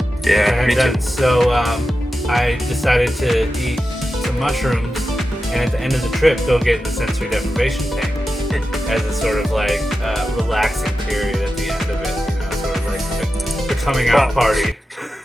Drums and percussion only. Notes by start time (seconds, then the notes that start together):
0.24 open hi-hat
0.47 kick, clap
0.71 open hi-hat
0.94 kick
1.06 cross-stick
1.18 cross-stick, clap, open hi-hat
1.42 kick, clap
1.54 cross-stick
1.65 open hi-hat
1.89 kick
2.13 open hi-hat
2.36 kick, clap
2.60 open hi-hat
2.83 kick
2.95 cross-stick
3.07 cross-stick, open hi-hat
3.31 kick, clap
3.43 cross-stick
3.54 open hi-hat
3.77 kick, closed hi-hat, crash
3.90 snare
4.01 closed hi-hat, open hi-hat, low conga
4.25 kick, snare, clap, closed hi-hat
4.37 high bongo
4.48 closed hi-hat, open hi-hat
4.72 kick, closed hi-hat
4.84 cross-stick
4.96 cross-stick, clap, closed hi-hat, open hi-hat, high conga
5.07 closed hi-hat
5.20 kick, snare, clap, open hi-hat
5.32 cross-stick, high conga
5.43 closed hi-hat, open hi-hat
5.55 snare, high bongo
5.67 kick, closed hi-hat
5.79 closed hi-hat, high conga
5.91 closed hi-hat, open hi-hat, low conga
6.14 kick, snare, clap, closed hi-hat
6.27 high bongo
6.38 closed hi-hat, open hi-hat
6.61 kick, closed hi-hat
6.73 cross-stick, snare
6.85 cross-stick, closed hi-hat, open hi-hat
7.08 kick, snare, clap, closed hi-hat
7.20 cross-stick, closed hi-hat, high bongo, high conga
7.32 closed hi-hat, open hi-hat, high bongo
7.44 high conga
7.56 kick, closed hi-hat
7.68 snare
7.79 closed hi-hat, open hi-hat, low conga
8.03 kick, snare, clap, closed hi-hat
8.16 high bongo
8.27 closed hi-hat, open hi-hat
8.39 snare
8.50 kick, closed hi-hat
8.62 cross-stick, closed hi-hat
8.74 cross-stick, snare, clap, open hi-hat, high conga
8.86 closed hi-hat
8.98 kick, snare, clap, open hi-hat
9.09 cross-stick, high conga
9.21 closed hi-hat, open hi-hat
9.33 high bongo
9.45 kick, closed hi-hat
9.57 closed hi-hat, high conga
9.68 closed hi-hat, open hi-hat, low conga
9.92 kick, snare, clap, closed hi-hat
10.03 high bongo
10.16 closed hi-hat, open hi-hat
10.39 kick, closed hi-hat
10.51 cross-stick, snare
10.63 cross-stick, closed hi-hat, open hi-hat
10.87 kick, snare, clap, closed hi-hat
10.98 cross-stick, snare, closed hi-hat, high bongo, high conga
11.10 closed hi-hat, open hi-hat, high bongo
11.23 high conga
11.34 kick, closed hi-hat, tambourine
11.46 snare
11.57 closed hi-hat, open hi-hat, tambourine, low conga
11.70 tambourine
11.81 kick, snare, clap, closed hi-hat, tambourine
11.93 high bongo
12.05 closed hi-hat, open hi-hat, tambourine
12.17 tambourine
12.28 kick, closed hi-hat, tambourine
12.40 cross-stick, tambourine
12.51 cross-stick, clap, closed hi-hat, open hi-hat, tambourine, high conga
12.64 closed hi-hat, tambourine
12.75 kick, snare, clap, open hi-hat, tambourine
12.88 cross-stick, tambourine, high conga
12.99 closed hi-hat, open hi-hat, tambourine
13.11 snare, tambourine, high bongo
13.23 kick, closed hi-hat, tambourine
13.34 closed hi-hat, high conga
13.46 closed hi-hat, open hi-hat, tambourine, low conga
13.59 tambourine
13.70 kick, snare, clap, closed hi-hat, tambourine
13.83 tambourine, high bongo
13.94 closed hi-hat, open hi-hat, tambourine
14.06 tambourine
14.17 kick, closed hi-hat, tambourine
14.29 cross-stick, snare, tambourine
14.41 cross-stick, closed hi-hat, open hi-hat, tambourine
14.54 tambourine
14.64 kick, snare, clap, closed hi-hat, tambourine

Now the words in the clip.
I Yeah, hadn't me done. too. So um, I decided to eat some mushrooms, and at the end of the trip, go get in the sensory deprivation tank. As a sort of like uh, relaxing period at the end of it. You know, sort of like the coming out Wow. party.